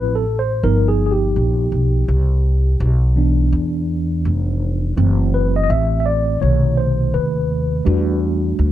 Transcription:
Already playing: A1 F3 C4 E4 B4
0.15 A4
0.39 C5
0.63 G1 F3 B3 D#4 A#4
0.88 G#4
1.06 G#4
1.11 G4
1.36 A#1
1.72 B1
2.08 C2
2.80 B1
3.16 E3 B3 D4
3.52 E2
4.25 F1
4.96 F#1 E3 A3 C4
5.34 B4
5.56 D#5
5.63 D#5
5.70 A1 E5
6.00 E5
6.06 D5
6.41 B1 C3 D#3 A3 C#5
6.77 C5
7.14 D#2 B4
7.85 E2 G3 A3 D4 F#4
8.59 D2

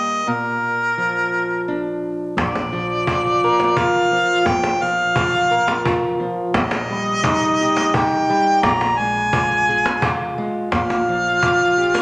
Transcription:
Already playing: A#2 G3 A#3 D#5
0.27 A#2 A#4
0.98 F3
1.68 D4
2.37 A#1 A#2 D5, cajon bass, cajon slap
2.55 cajon slap
2.73 F3
3.07 F4, cajon bass
3.44 A#4
3.60 cajon slap
3.77 F4 F5, cajon bass
4.11 F3, cajon slap
4.46 A#1 A#2 G5, cajon bass, cajon slap
4.63 cajon slap
4.82 F3 F5
5.16 F4, cajon bass
5.51 A#4
5.68 cajon slap
5.85 F4, cajon bass
6.20 F3, cajon slap
6.54 A#1 A#2 D#5, cajon bass, cajon slap
6.71 cajon slap
6.91 G3
7.24 D#4, cajon bass
7.61 G4
7.77 cajon slap
7.94 D#4 G5, cajon bass
8.29 G3, cajon slap
8.63 A#1 A#2 A#5, cajon bass, cajon slap
8.81 cajon slap
8.98 G#3 G#5
9.33 F4, cajon bass
9.69 G#4
9.86 cajon slap
10.02 F4, cajon bass
10.38 G#3, cajon slap
10.71 A#1 A#2 F5, cajon bass, cajon slap
10.90 cajon slap
11.09 F3
11.43 F4, cajon bass
11.78 G4
11.94 A#4, cajon slap

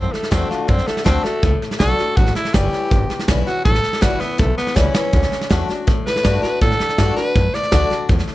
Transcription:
Already playing: F#2 A2 C4
0.12 A3, muted upright bass stroke, snare
0.23 snare
0.31 E2 D3 A3 C4 D4 F#4, kick, snare, hi-hat pedal
0.50 F4, muted upright bass stroke, snare
0.68 F#2 D3 C4, kick, snare
0.78 snare
0.87 A3, muted upright bass stroke, snare
0.97 snare
1.04 D2 D3 A3 C4 D4 F#4, kick, snare, hi-hat pedal
1.24 A3 D4 F#4, muted upright bass stroke, snare
1.43 C#2 A2, kick, snare
1.62 snare
1.71 snare
1.79 B1 D3 A3 D4 F#4 A4, kick, snare, hi-hat pedal
1.98 D4 F#4, snare
2.17 A1 A2 F#4, kick, snare
2.26 snare
2.35 E4, snare
2.45 snare
2.54 F#1 E3 G3 C#4 E4 G4, kick, snare, hi-hat pedal
2.73 snare
2.91 G1 E2, kick, snare
3.10 snare
3.19 snare
3.28 B1 E3 G3 C#4 E4, kick, snare, hi-hat pedal
3.47 C#4 E4 F#4, snare
3.65 A1 A2 A4, kick, snare
3.74 snare
3.83 muted upright bass stroke, snare
3.93 snare
4.01 G1 E3 G3 C#4 E4 F#4, kick, snare, hi-hat pedal
4.20 B3 C#4 E4, muted upright bass stroke, snare
4.38 B1 E2 A3, kick, snare
4.58 B3, snare
4.67 snare
4.75 C#2 E3 G3 C#4 E4, kick, snare, hi-hat pedal
4.94 C#4 E4, snare
5.13 D2 D3, kick, snare
5.22 snare
5.31 muted upright bass stroke, snare
5.41 snare
5.50 E2 D3 A3 D4 F#4, kick, snare, hi-hat pedal
5.68 D4 F#4, muted upright bass stroke, snare
5.87 F#2 A2, kick, snare
6.06 B4, muted upright bass stroke, snare
6.16 snare
6.24 G2 D3 A3 D4 F#4, kick, snare, hi-hat pedal
6.42 D4 F#4 B4, muted upright bass stroke, snare
6.61 A2 D3 A4, kick, snare
6.71 snare
6.80 muted upright bass stroke, snare
6.89 snare
6.98 G2 D3 A3 D4 F#4, kick, snare, hi-hat pedal
7.16 D4 F#4 B4, muted upright bass stroke, snare
7.36 F#2 A2, kick, snare
7.54 D5, muted upright bass stroke, snare
7.63 snare
7.71 D2 D3 A3 D4 F#4, kick, snare, hi-hat pedal
7.90 D4 F#4, muted upright bass stroke, snare
8.09 E2 A2, kick, snare
8.19 snare
8.28 muted upright bass stroke, snare

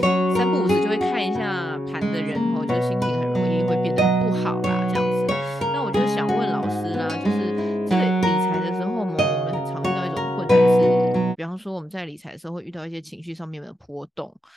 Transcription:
Already playing: F#3
0.03 F#3 C#4 F#4 C#5
0.35 A#4
0.69 C#4 G#4
1.01 F#4
1.35 C#3
2.01 G#3
2.35 A#3
2.69 B2 C#5
3.02 B4
3.35 F#3
3.68 F#4
3.98 F#3 D#5
4.35 D#4
4.64 F#3 C#5
4.95 B4
5.29 C#3 C#5
5.61 A#4
5.94 G#3 G#4
6.29 F#4
6.63 G#2
6.94 B3
7.09 C#4
7.25 G#3
7.58 E4
7.91 F#3 F#4 A#4 C#5
8.23 A#4
8.54 F#4
9.19 C#3 D#5
9.53 A#4
9.84 F#4 C#5
10.16 A#4
10.49 B2 F#3 D#4 F#4 B4
10.83 F#4
11.14 F#3

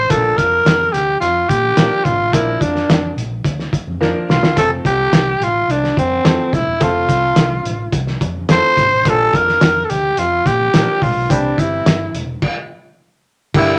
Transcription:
Already playing: C5
0.09 A#1 F3 A#3 D4 A4 A#4, kick, closed hi-hat, muted conga, low conga
0.37 F2 A#4, kick, closed hi-hat
0.65 F2, snare, closed hi-hat
0.79 high conga
0.93 D2 G4, closed hi-hat, muted conga, low conga
1.20 F2 F4, closed hi-hat, muted conga, high conga
1.49 A#2 G4, kick, closed hi-hat, muted conga
1.64 high conga
1.77 A#2 F3 A#3 D4 A#4, snare, closed hi-hat, muted conga, high conga
2.04 G#1 F4, kick, closed hi-hat, muted conga, low conga
2.19 A1
2.32 A#1 F3 A#3 D4 E4 A#4, kick, closed hi-hat, low conga
2.61 F2 D4, kick, closed hi-hat, muted conga
2.75 snare
2.88 F2, snare, closed hi-hat, muted conga
3.02 high conga
3.16 A#1, closed hi-hat, muted conga, low conga
3.44 D2, kick, closed hi-hat, muted conga, high conga
3.59 snare
3.73 muted fingered electric bass stroke, kick, closed hi-hat
3.87 F2, high conga
4.01 F2 F3 A#3 D4 A#4, snare, high conga
4.29 C2 F4, snare, low conga
4.43 D2, snare
4.56 F1 F3 A3 C4 A4, kick, closed hi-hat, muted conga, low conga
4.85 C2 G4, kick, closed hi-hat, muted conga
5.12 C2, snare, closed hi-hat
5.27 high conga
5.40 A1 F4, closed hi-hat, low conga
5.68 C2 D4, closed hi-hat, high conga
5.84 snare
5.97 F2 C4, kick, closed hi-hat
6.12 high conga
6.24 F2 F3 A3 C4 A4, snare, closed hi-hat, high conga
6.53 D#1 E4, kick, closed hi-hat, muted conga, low conga
6.67 E1
6.80 F1 F3 A3 C4 F4 A4, kick, closed hi-hat, muted conga, low conga
7.09 C2, kick, closed hi-hat, muted conga
7.36 C2, snare, closed hi-hat
7.52 high conga
7.65 A1, closed hi-hat, low conga
7.92 C2, kick, closed hi-hat, muted conga, high conga
8.07 snare
8.21 F2, kick, closed hi-hat, muted conga
8.37 high conga
8.49 F2 F3 A3 C4 A4 C5, snare, closed hi-hat, high conga
8.77 G#1, kick, closed hi-hat, muted conga, low conga
8.93 A1
9.04 A#1 F3 A#3 D4 A#4, kick, closed hi-hat, muted conga, low conga
9.09 A4
9.34 F2 A#4, kick, closed hi-hat, muted conga
9.48 snare
9.61 F2, snare, closed hi-hat
9.77 high conga
9.85 A4
9.90 D2 G4, closed hi-hat, muted conga, low conga
10.17 F2 F4, closed hi-hat, high conga
10.46 A#2 G4, kick, closed hi-hat, muted conga
10.61 high conga
10.74 A#2 F3 A#3 D4 A#4, snare, closed hi-hat, muted conga, high conga
11.02 A#1 F4, kick, open hi-hat, low conga
11.16 B1
11.29 C2 E3 G3 C4 D4 G4, kick, closed hi-hat, muted conga, low conga
11.58 G1 E4, kick, closed hi-hat
11.86 G1, snare, closed hi-hat, muted conga
12.01 high conga
12.14 E1, closed hi-hat, muted conga, low conga
12.42 kick, crash
13.54 G1 D3 G3 A#3 E4 G4, kick, crash, muted conga, low conga

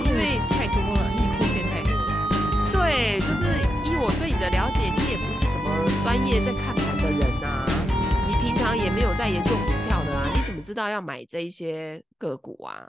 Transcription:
0.05 D#1 D#2 A#4, kick, open hi-hat
0.28 D#1 A#2
0.50 D#1 G3, snare, open hi-hat
0.73 D#1 G4, kick
0.78 A4
0.95 D#1 G3 A4, kick, open hi-hat
1.18 D#1 D#3, kick
1.33 A#4
1.41 D#1 A#2 C5, snare, open hi-hat
1.63 G1 G3
1.72 D5
1.85 G#1 G#2 D#5, kick, open hi-hat
2.07 G#1 G#3 D#5
2.29 G#1 D#4, snare, open hi-hat
2.52 G#1 G#4, kick
2.64 snare
2.74 G#1 D#4, kick, open hi-hat
2.96 G#1 B3
3.19 G#1 G#3 F5, snare
3.30 high tom
3.41 G#1 D#4 C#5, mid tom
3.52 floor tom
3.63 D1 D2 B4, kick, open hi-hat
3.85 D1 A2
4.08 D1 A3, snare, open hi-hat
4.30 D1 F4 A4, kick
4.52 D1 A3 A4, kick, open hi-hat
4.75 D1 D3, kick
4.97 D1 A2 C5, snare, open hi-hat
5.20 F#1 A3
5.42 G1 G2 B4, kick, open hi-hat
5.65 G1 G3
5.87 G1 D4 B4, snare, open hi-hat
6.09 G1 G4, kick
6.32 G1 D4 D5, kick, open hi-hat
6.55 G1 B3
6.77 G1 G3 E5, snare, open hi-hat
6.99 G1 D4 D5, kick
7.22 D#1 D#2, kick, open hi-hat
7.44 D#1 A#2
7.67 D#1 G3, snare, open hi-hat
7.89 D#1 G4 A#4, kick
8.01 snare
8.11 D#1 G3, kick, open hi-hat
8.33 D#1 D#3, kick
8.56 D#1 A#2, snare, open hi-hat
8.78 D#1 G3 G#4
9.01 G#1 G#2, kick, open hi-hat
9.23 G#1 G#3
9.45 G#1 D#4 B4, snare, open hi-hat
9.67 G#1 G#4 C#5, kick
9.90 A1 A2, kick, open hi-hat
10.12 E1 C#4
10.35 kick, crash

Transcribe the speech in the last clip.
因为太多了，内裤线太多了吧？对，就是依我对你的了解，你也不是什么专业在看盘的人呐、啊嗯，嗯，你平常也没有在研究股票的啊，你怎么知道要买这一些个股啊？